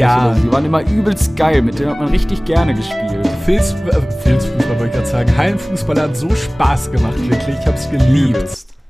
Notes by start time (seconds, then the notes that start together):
Already playing: B1 B2 A3 D4 E4 D5
0.03 closed hi-hat
0.18 closed hi-hat
0.35 B1 B2 A3 D4 E4, kick, closed hi-hat
0.52 F#1, snare, closed hi-hat
0.85 C#2 B2 A3 D4 E4, kick, closed hi-hat
1.06 closed hi-hat
1.21 D2, kick, closed hi-hat
1.38 B2 A3 D4 E4, closed hi-hat
1.53 muted picked electric bass stroke, kick, closed hi-hat
1.72 B1, snare, closed hi-hat
1.89 F#5
2.06 B2 A3 D4 E4
2.56 A1 A2 G3 D4 E4 G5, kick, closed hi-hat, shaker
2.75 shaker
2.90 E5, closed hi-hat
3.08 A1, shaker
3.23 E2, snare, closed hi-hat, shaker
3.43 shaker
3.57 F#1 A2 G3 D4 E4 D5, kick, closed hi-hat, shaker
3.77 shaker
3.91 G1, kick, closed hi-hat, shaker
4.11 shaker
4.25 A1 A2 G3 D4 E4 C#5, kick, closed hi-hat, shaker
4.44 G3 D4 E4, shaker
4.59 D2 A2 G3 D4 E4 D5, snare, closed hi-hat, shaker
4.79 shaker
4.93 C#2 A2 G3 D4 E4 C#5, closed hi-hat, shaker
5.12 closed hi-hat, shaker
5.26 A1 A2 F#3 B3 D4, kick, closed hi-hat, shaker
5.47 shaker
5.62 closed hi-hat
5.80 A1, shaker
5.95 A2 B4, snare, closed hi-hat, shaker
6.15 shaker
6.29 B1 A2 F#3 B3 A4, kick, closed hi-hat, shaker
6.33 D4
6.49 shaker
6.63 C#2 A4, kick, closed hi-hat, shaker
6.83 shaker
6.97 D2 A2 F#3 B3 D4, kick, closed hi-hat, shaker
7.16 F#3 B3 D4, snare, shaker
7.31 E2 A2 F#3 B3 D4 E5, snare, closed hi-hat, shaker
7.51 shaker
7.65 D2 A2 F#3 B3 D4, kick, closed hi-hat, shaker
7.83 closed hi-hat, shaker
7.99 G1 G2 F#3 B3 D4 D5, kick, closed hi-hat, shaker
8.18 shaker
8.34 C#5, closed hi-hat
8.52 shaker